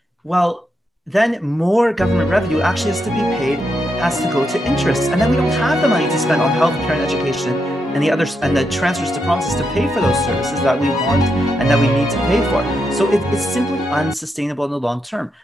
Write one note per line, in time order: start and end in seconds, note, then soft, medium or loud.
1.98 2.44 F#1 soft
1.98 2.47 F#2 soft
1.98 2.24 A#3 soft
1.98 2.24 C#4 soft
1.98 2.24 A#4 soft
1.98 2.24 C#5 medium
2.26 2.53 F#3 soft
2.26 2.52 A#3 soft
2.26 2.53 F#4 soft
2.26 2.32 B4 soft
2.26 2.53 C#5 soft
2.40 2.53 C#5 soft
2.53 3.00 F#2 soft
2.53 2.79 A#3 soft
2.53 2.80 C#4 soft
2.53 2.80 A#4 soft
2.53 2.80 D#5 soft
2.80 3.07 F#3 soft
2.80 3.06 A#3 soft
2.80 3.07 F#4 soft
2.80 3.06 C#5 soft
2.80 2.93 F5 medium
2.95 3.00 F#5 soft
3.06 3.50 A#1 soft
3.06 3.53 A#2 soft
3.06 3.31 A#3 soft
3.06 3.31 C#4 soft
3.06 3.31 A#4 soft
3.06 3.32 C#5 soft
3.06 3.32 G#5 medium
3.32 3.60 F#3 soft
3.32 3.60 A#3 soft
3.32 3.59 F#4 soft
3.32 3.60 A#4 soft
3.32 3.46 F#5 soft
3.47 3.60 F5 medium
3.59 4.03 B1 soft
3.59 4.06 B2 soft
3.59 3.84 D#3 soft
3.59 3.84 D#4 soft
3.59 3.84 B4 soft
3.59 3.99 D#5 medium
3.86 4.12 F#3 soft
3.86 4.12 B3 soft
3.86 4.13 F#4 soft
3.86 4.13 D#5 soft
4.00 4.13 F#5 medium
4.12 4.59 B2 soft
4.12 4.39 D#3 soft
4.12 4.39 D#4 soft
4.12 4.39 B4 soft
4.12 4.51 F5 medium
4.39 4.65 F#3 soft
4.39 4.65 B3 soft
4.39 4.65 F#4 soft
4.39 4.65 D#5 soft
4.51 5.04 D#5 medium
4.65 5.09 C#2 medium
4.65 5.12 C#3 medium
4.65 4.90 F3 soft
4.65 4.90 C#4 soft
4.65 4.90 G#4 soft
4.91 5.18 G#3 soft
4.91 5.18 F4 soft
4.91 5.19 F4 soft
4.91 5.19 C#5 soft
5.06 5.11 C#5 medium
5.17 5.68 D#2 medium
5.17 6.75 D#3 medium
5.17 5.68 F#3 medium
5.17 5.68 B3 medium
5.17 5.68 F#4 medium
5.17 5.68 B4 soft
5.17 5.25 F5 medium
5.44 5.58 D#5 medium
5.58 5.72 F5 medium
5.71 6.77 F#3 medium
5.71 6.77 B3 medium
5.71 6.76 F#4 medium
5.71 6.76 B4 medium
5.71 5.97 F#5 medium
5.97 6.11 G#5 medium
6.10 6.16 A#5 medium
6.23 6.63 G#5 medium
6.64 6.78 F#5 medium
6.77 7.29 C#2 soft
6.77 8.19 C#3 soft
6.77 7.32 F#3 soft
6.77 7.32 C#4 soft
6.77 7.30 F#4 soft
6.77 7.31 A#4 soft
6.77 7.32 D#5 medium
7.32 7.87 F#3 soft
7.32 7.87 C#4 soft
7.32 7.86 F#4 soft
7.32 7.86 A#4 soft
7.32 7.87 C#5 soft
7.86 8.22 G#3 soft
7.86 8.21 C#4 soft
7.86 8.21 F4 soft
7.86 8.20 G#4 soft
8.41 8.66 F#1 soft
8.41 8.50 F#2 soft
8.41 8.67 F#3 soft
8.41 8.67 C#4 soft
8.41 8.68 F#4 soft
8.41 8.68 A#4 soft
8.41 8.50 D#5 medium
8.68 8.77 F#2 soft
8.68 8.94 F#3 soft
8.68 8.94 C#4 soft
8.68 8.94 F#4 soft
8.68 8.94 A#4 soft
8.68 8.82 C#5 soft
8.81 8.95 D#5 soft
8.94 9.04 F#2 soft
8.94 9.21 F#3 soft
8.94 9.22 C#4 soft
8.94 9.20 F#4 soft
8.94 9.20 A#4 soft
8.94 9.21 F5 soft
9.21 9.30 F#2 soft
9.21 9.48 F#3 soft
9.21 9.49 C#4 soft
9.21 9.48 F#4 soft
9.21 9.48 A#4 soft
9.21 9.35 F#5 medium
9.35 9.48 G#5 medium
9.48 9.73 F#1 soft
9.48 9.57 F#2 soft
9.48 9.74 B3 soft
9.48 9.74 D#4 soft
9.48 9.74 G#4 soft
9.48 9.74 B4 soft
9.48 9.62 A#5 medium
9.62 9.70 B5 medium
9.75 9.84 F#2 soft
9.75 10.00 B3 soft
9.75 10.01 D#4 soft
9.75 10.00 G#4 soft
9.75 10.01 B4 soft
9.89 10.01 A#5 medium
10.01 10.26 F1 medium
10.01 10.10 F2 medium
10.01 10.27 B3 soft
10.01 10.27 C#4 soft
10.01 10.26 G#4 soft
10.01 10.26 C#5 soft
10.01 10.28 G#5 medium
10.27 10.36 F2 soft
10.27 10.54 B3 soft
10.27 10.53 C#4 soft
10.27 10.53 G#4 soft
10.27 10.53 C#5 soft
10.27 10.41 F5 medium
10.43 10.48 F#5 medium
10.54 10.62 F2 medium
10.54 10.79 B3 soft
10.54 10.80 C#4 soft
10.54 10.80 G#4 soft
10.54 10.79 C#5 soft
10.54 10.64 G#5 medium
10.81 10.89 F2 medium
10.81 11.07 B3 soft
10.81 11.06 C#4 soft
10.81 11.07 G#4 soft
10.81 11.05 C#5 soft
10.81 10.94 A#5 medium
10.95 11.08 B5 medium
11.07 11.32 F#1 medium
11.07 11.16 F#2 medium
11.07 11.33 A#3 soft
11.07 11.32 C#4 soft
11.07 11.32 F#4 medium
11.07 11.31 C#5 soft
11.07 11.13 A#5 medium
11.20 11.28 G#5 medium
11.33 11.42 F#2 medium
11.33 11.58 A#3 soft
11.33 11.58 C#4 soft
11.33 11.59 F#4 soft
11.33 11.59 C#5 soft
11.47 11.52 F#5 medium
11.59 12.09 A#1 medium
11.59 12.10 A#2 medium
11.59 12.09 A#3 medium
11.59 12.09 C#4 medium
11.59 12.09 F4 medium
11.59 12.09 C#5 medium
11.59 11.86 D#5 medium
11.88 12.00 C#5 medium
12.01 12.14 D#5 medium
12.12 12.64 B1 medium
12.12 12.68 B2 medium
12.12 12.65 G#3 medium
12.12 12.67 D#4 medium
12.12 12.40 G#4 medium
12.12 12.67 B4 medium
12.12 12.40 F5 medium
12.40 12.67 F#4 medium
12.40 12.54 F#5 medium
12.55 12.68 G#5 medium
12.66 13.19 C#2 soft
12.66 13.23 C#3 soft
12.66 13.21 G#3 soft
12.66 13.22 C#4 soft
12.66 13.23 F4 soft
12.66 13.22 B4 soft
12.66 13.09 A#5 medium
13.11 13.21 G#5 soft
13.22 13.75 F#1 soft
13.22 14.14 F#2 soft
13.22 13.77 F#3 soft
13.22 13.77 C#4 soft
13.22 13.80 F#4 soft
13.22 13.78 A#4 soft
13.22 13.78 G#5 medium
13.78 14.14 F#3 soft
13.78 14.14 C#4 soft
13.78 14.06 G#4 soft
13.78 14.14 F#5 soft
14.07 14.14 F#4 soft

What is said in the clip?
well, then more government revenue actually has to be paid, has to go to interest. And then we don't have the money to spend on healthcare and education and the others and the transfers to provinces to pay for those services that we want and that we need to pay for. So it, it's simply unsustainable in the long term.